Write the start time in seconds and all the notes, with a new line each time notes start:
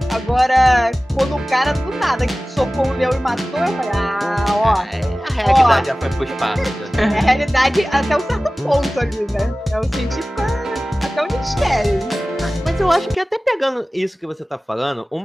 Already playing: F3 D4 E4 A4
0.01 F4 D5 E5, kick, closed hi-hat
0.11 D2, snare, clap, closed hi-hat
0.29 D2, kick
0.39 closed hi-hat
0.56 C2, closed hi-hat
0.66 D2 F4 D5 E5, kick, closed hi-hat
0.93 kick, closed hi-hat
1.10 C2, kick, closed hi-hat
1.20 D2 F4 D5 E5, snare, clap, closed hi-hat
1.37 F3 D4 E4 A4
1.48 closed hi-hat
1.64 C2 F3 D4 E4 F4 A4 D5 E5, closed hi-hat
1.75 kick, closed hi-hat
1.91 F3 D4 E4 A4
2.02 D2 F3 D4 E4 A4, closed hi-hat
2.19 D2, kick, closed hi-hat
2.29 F5, snare, clap, closed hi-hat
2.57 C2 F3 D4 E4 F4 A4 D5 E5 A5, kick, snare, closed hi-hat
2.74 E2, closed hi-hat
2.84 F2 F3 C4 E4 F4 A4 E5, kick, closed hi-hat
3.11 kick, closed hi-hat
3.28 G2, closed hi-hat
3.38 F2 F4 A4 E5, snare, clap, closed hi-hat
3.56 F2 F3 C4 E4 A4
3.66 F3 C4 E4 A4, snare, closed hi-hat
3.83 F4 A4 E5, closed hi-hat
3.93 F2 F4 A4 E5, kick, closed hi-hat
4.21 F3, closed hi-hat
4.37 F4 A4 E5, kick, closed hi-hat
4.47 F2, snare, clap, closed hi-hat
4.65 F2, kick
4.75 closed hi-hat
4.92 E2, closed hi-hat
5.02 F2 F4 A4 E5, kick, closed hi-hat
5.30 kick, closed hi-hat
5.46 E2, kick, closed hi-hat
5.56 F2 F4 A4 E5, snare, clap, closed hi-hat
5.74 F3 C4 E4 A4
5.84 closed hi-hat
6.01 E2 F3 C4 E4 F4 A4 E5, closed hi-hat
6.11 kick, closed hi-hat
6.28 F3 C4 E4 A4
6.39 F2 F3 C4 E4 A4, closed hi-hat
6.56 F2, kick, closed hi-hat
6.65 snare, clap, closed hi-hat
6.94 D2 F3 D4 E4 F4 A4 D5 E5, kick, closed hi-hat
7.10 C2, closed hi-hat
7.21 D2 F4 D5 E5, kick, closed hi-hat
7.48 kick, closed hi-hat
7.65 E2, closed hi-hat
7.75 D2 F4 D5 E5, snare, clap, closed hi-hat
7.92 D2 F3 D4 E4 A4
8.03 F3 D4 E4 A4, snare, closed hi-hat
8.19 F4 D5 E5, closed hi-hat
8.30 D2 F4 D5 E5, kick, closed hi-hat
8.57 D3, closed hi-hat
8.74 F4 D5 E5, kick, closed hi-hat
8.84 D2, snare, clap, closed hi-hat
9.01 D2, kick
9.12 closed hi-hat
9.29 A#1, closed hi-hat
9.39 C2 A#4 C5 E5, kick, closed hi-hat
9.66 kick, closed hi-hat
9.83 A#1, kick, closed hi-hat
9.93 C2 A#4 C5 E5, snare, clap, closed hi-hat
10.10 G3 C4 E4 A#4
10.21 closed hi-hat
10.37 A#1 G3 C4 E4 A#4 C5 E5, closed hi-hat
10.48 kick, closed hi-hat
10.65 G3 C4 E4 A#4
10.75 C2 G3 C4 E4 A#4, closed hi-hat
10.92 C2, kick, closed hi-hat
11.02 G5, snare, clap, closed hi-hat
11.30 A1 G3 C4 E4 A#4 C5 E5, kick, snare, closed hi-hat
11.47 G1, closed hi-hat
11.57 F1 F3 A3 C4 F4 A4 C5 E5 F5, kick, closed hi-hat, crash, tambourine
11.84 F1, kick, closed hi-hat, tambourine
12.01 F4 A4 E5, closed hi-hat
12.11 A3 C4 E4 F4 C5 D5, snare, clap, closed hi-hat, tambourine
12.28 F4 A4 E5
12.39 A1, snare, open hi-hat, tambourine
12.56 C5, closed hi-hat
12.66 F1 A3 C4 E4 F4 C5, kick, closed hi-hat
12.93 F4 A4 E5, closed hi-hat, tambourine
13.10 F1, kick, closed hi-hat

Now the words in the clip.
Agora, quando o cara do nada socou um leão e matou, eu falei, ah, ó, Ah, é, a realidade já foi pro espaço já. é a realidade até um certo ponto ali, né? É o científico é até onde eles querem. Mas, eu acho que até pegando isso que você tá falando,